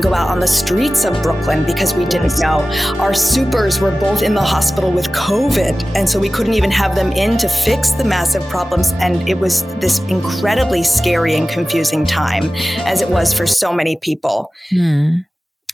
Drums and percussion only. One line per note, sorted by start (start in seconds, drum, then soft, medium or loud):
0.04 kick loud
0.04 ride medium
0.40 ride medium
0.77 ride medium
1.13 snare medium
1.13 ride medium
1.50 ride medium
1.86 snare soft
1.86 ride medium
2.22 kick medium
2.22 ride medium
2.58 ride medium
2.94 ride medium
3.31 snare loud
3.31 ride medium
3.67 ride medium
4.04 snare soft
4.04 ride medium
4.40 kick loud
4.40 ride medium
4.76 ride soft
5.13 ride medium
5.49 snare medium
5.49 ride medium
5.86 ride medium
6.22 ride medium
6.58 kick medium
6.58 ride medium
6.95 ride medium
7.31 ride medium
7.67 snare medium
7.67 ride medium
8.04 ride medium
8.40 ride medium
8.77 kick loud
8.77 ride medium
9.13 ride medium
9.50 ride medium
9.86 snare loud
9.86 ride medium
10.22 ride medium
10.59 kick medium
10.59 snare soft
10.59 ride medium
10.95 kick medium
10.95 ride medium
11.32 ride medium
11.68 ride medium
12.05 snare medium
12.41 snare medium
12.59 snare medium
12.77 snare medium
12.96 snare medium
13.13 kick loud
13.13 ride medium
13.48 ride soft